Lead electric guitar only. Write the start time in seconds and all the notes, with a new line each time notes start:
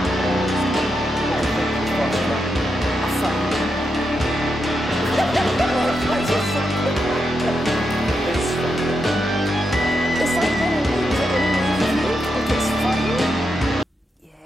0.04 A4
4.66 D5 F#5
4.87 D#5 F#5
5.11 B4 D#5
5.32 B4 D#5
5.57 E5
9.05 F#5
9.28 G5
9.49 G#5
9.73 B5
11.12 C#6
11.36 B5
11.60 G#5
11.82 D#5
12.05 D5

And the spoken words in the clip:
caused. What do you think of the first track, Lil? A fine. like I just like It's fine. it's like NME. Was it NME's review? Like it's fine. Hmm.